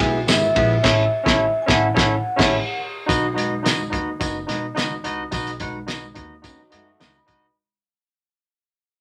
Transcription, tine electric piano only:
0.00 B3 E4 G#4 B4 E5
0.27 B3 E4 G#4 B4 E5
0.55 B3 E4 G#4 B4 E5
0.83 C#4 E4 A4 C#5 E5
1.24 C#4 E4 A4 C#5 E5
1.66 C#4 E4 A4 C#5 E5
1.94 C#4 E4 A4 C#5 E5
2.36 C#4 E4 A4 C#5 E5
3.06 D#4 F#4 B4 D#5
3.34 D#4 F#4 B4 D#5
3.63 D#4 F#4 B4 D#5
3.90 D#4 F#4 B4 D#5
4.20 D#4 F#4 B4 D#5
4.47 D#4 F#4 B4 D#5
4.75 D#4 F#4 B4 D#5
5.04 D#4 F#4 B4 D#5
5.31 D#4 F#4 B4 D#5
5.60 D#4 F#4 B4 F#5
5.87 D#4 F#4 B4 D#5
6.14 D#4 F#4 B4 D#5
6.42 D#4 F#4 B4 D#5
6.70 D#4 F#4 B4 D#5
7.00 D#4 F#4 B4 D#5
7.26 D#4 F#4 B4 D#5

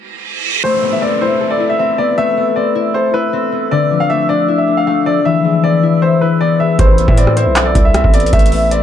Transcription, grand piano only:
0.64 C5
0.93 E5
1.02 D5
1.21 C5
1.50 D5
1.70 E5
1.79 E5
1.98 D5
2.18 E5
2.56 D5
2.94 C5
3.14 B4
3.71 D5
4.00 F5
4.10 E5
4.29 D5
4.58 E5
4.77 F5
4.87 F5
5.06 D5
5.25 E5
5.64 D5
6.02 C5
6.21 B4
6.41 D5
6.60 E5
6.79 C5
7.08 E5
7.18 D5
7.37 C5
7.66 D5
7.85 E5
7.95 E5
8.14 D5
8.33 E5
8.71 D5

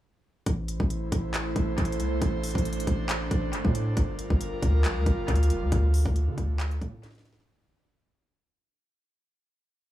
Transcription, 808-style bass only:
0.46 A1
0.80 A1
1.12 A1
1.56 A1
1.78 A1
2.00 C2
2.22 A1
2.55 A1
2.87 A1
3.31 A1
3.53 G1
3.65 A2
3.97 G1
4.30 G1
4.62 D2
4.84 A1
4.96 D2
5.06 G1
5.28 D2
5.50 F1
5.62 D2
5.72 D2
6.06 D2
6.27 D3
6.38 D2
6.81 A2

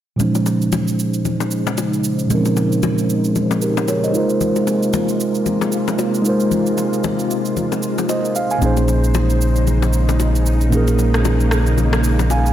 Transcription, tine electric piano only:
0.16 A#2 F3 G#3
0.21 C#4 D#4 C5
2.27 A#2 F3 G#3
2.31 C4 D#4 A#4
2.38 C#4
3.62 G4 A#4
3.88 A#4 C#5
4.04 C5 D#5
4.11 G#3 D#4 F4
4.17 A#4 C5
6.22 G#3 D#4 F4
6.27 A#4 C5
8.10 C5 D#5
8.36 F5
8.51 F5 G#5
8.58 A#2 A#3 C#4
8.63 D#4 G#4 C5
10.69 A#2 A#3 C#4
10.74 D#4 G#4 A#4
12.31 F5 G#5

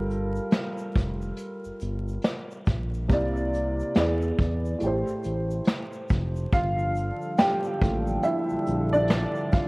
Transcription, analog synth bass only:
Already playing: G1
0.96 F1
1.65 G1
1.82 G1
2.67 A#1
3.10 C2
3.96 E2
4.39 E2
4.82 A1
5.08 A1
5.25 A1
6.11 F1
6.53 G1
7.82 A1
8.51 A#1
8.67 A#1

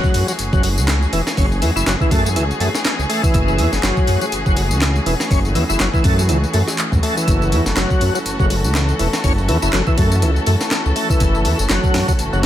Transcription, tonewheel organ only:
Already playing: F#3
0.28 F#3
0.53 F#3
0.64 F#3
1.13 E3
1.38 C#4
1.62 E3
1.76 E4
1.87 F#3
2.01 E3
2.12 A3
2.25 A3
2.36 E3
2.61 A3
3.09 A3
3.23 E3
3.83 F#3
4.21 F#3
4.46 F#3
4.57 F#3
5.06 E3
5.31 C#4
5.55 E3
5.69 E4
5.80 F#3
5.94 E3
6.04 A3
6.18 A3
6.29 E3
6.54 A3
7.03 A3
7.17 E3
7.77 F#3
8.15 F#3
8.40 F#3
8.50 F#3
8.99 E3
9.24 C#4
9.49 E3
9.62 E4
9.74 F#3
9.87 E3
9.98 A3
10.12 A3
10.22 E3
10.47 A3
10.96 A3
11.10 E3
11.70 F#3
12.08 F#3
12.33 F#3

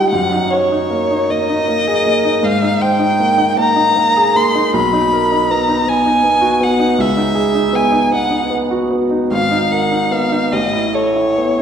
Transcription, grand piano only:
Already playing: G3 D#4 F4 C5
0.13 F#2
0.32 D#4
0.53 C#5
0.72 D#4
0.90 A#3
1.11 D#4
1.30 A#3
1.50 D#4
1.68 A#3
1.87 G#4
2.06 A#3
2.25 D#4
2.43 G#2
2.62 D#4
2.81 C5
2.99 D#4
3.20 A#3
3.38 D#4
3.57 A#3
3.76 D#4
3.96 A#3
4.17 G#4
4.36 A#3
4.55 D#4
4.74 B1
4.93 D#4
5.13 A#4
5.32 D#4
5.50 B3
5.69 D#4
5.88 B3
6.06 D#4
6.24 B3
6.41 F#4
6.60 B3
6.79 D#4
6.98 C#2
7.17 D#4
7.35 G#4
7.55 D#4
7.73 B3
7.92 D#4
8.11 B3
8.31 D#4
8.50 B3
8.71 F#4
8.91 B3
9.11 D#4
9.31 G#1
9.51 D#4
9.72 A#4
9.91 D#4
10.11 B3
10.32 D#4
10.52 A1
10.72 E4
10.94 A4
11.15 E4
11.38 B3

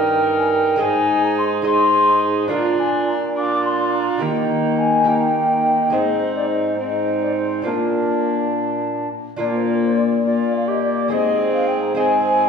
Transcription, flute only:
Already playing: G5
0.38 G#5
0.52 G5
0.81 G#5
1.24 A#5
1.38 C6
1.66 C6
2.51 A#5
2.80 G#5
3.08 A#5
3.37 D6
3.64 C6
3.93 A#5
4.78 G#5
5.07 G5
5.92 D#5
6.35 D5
6.49 D#5
6.78 D#5
7.22 D5
7.36 C5
7.66 A#4
9.39 D5
9.55 C5
9.67 A#4
9.83 C5
9.96 D5
10.25 D5
10.54 F5
10.68 D#5
10.82 D5
11.11 D#5
11.54 F5
11.67 G5
11.82 A#5
11.96 G#5

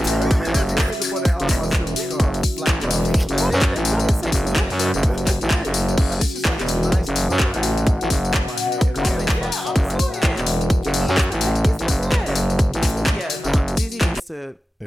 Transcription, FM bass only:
Already playing: A1
0.45 A1
0.54 F#1
1.40 F#1
1.49 E1
2.20 F#1
2.67 A1
2.81 E1
3.29 F#1
3.52 F#2
3.76 A1
4.23 A1
4.32 F#1
4.70 F#2
4.94 F#1
5.41 A1
5.65 F#1
5.98 F#1
6.45 A1
6.59 E1
7.07 F#1
7.30 F#2
7.54 A1
8.01 A1
8.10 F#1
8.95 F#1
9.05 E1
9.76 F#1
10.23 A1
10.37 E1
10.84 F#1
11.08 F#2
11.32 A1
11.79 A1
11.88 F#1
12.26 F#1
12.73 A1
13.44 F#1
13.53 F#1
14.01 A1
14.15 E1

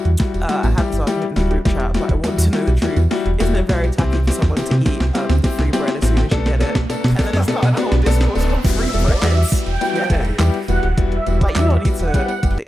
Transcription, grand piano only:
0.20 G3 E4 F#4
0.49 G3 E4 F#4
0.78 G3 E4 G4
1.07 G3 E4 G4
1.36 G3 E4 F#4
1.65 G3 E4 G4
1.94 G3 E4 F#4
2.23 G3 E4 F#4
2.52 G3 E4 F#4
2.82 G3 E4 F#4
3.11 G3 E4 F#4
3.40 G3 E4 F#4
3.69 G3 E4 F#4
3.98 C4 E4 G4
4.27 C4 E4 G4
4.56 C4 E4 G4
4.86 C4 E4 G4
5.15 C4 E4 G4
5.44 C4 E4 G4
5.73 C4 E4 G4
6.02 C4 E4 F#4
6.31 B3 D4 A4
6.60 B3 D4 A4
6.89 B3 D4 A4
7.19 B3 D4 A4
7.48 B3 D4 A4
7.77 B3 D4 F#4
8.06 B3 D4 A4
8.35 B3 D4 A4
8.64 G3 B3 E4 F#4
8.93 G3 B3 E4 A4
9.23 G3 B3 E4 F#4
9.52 G3 B3 E4 F#4
9.81 G3 B3 E4 F#4
10.10 G3 B3 E4 A4
10.39 G3 B3 E4 G4
10.68 G3 B3 E4 F#4
10.97 G3 B3 E4 F#4
11.26 G3 B3 E4 F#4
11.55 G3 B3 E4 F#4
11.85 G3 B3 E4 F#4
12.14 G3 B3 E4 G4
12.43 G3 B3 E4 G4

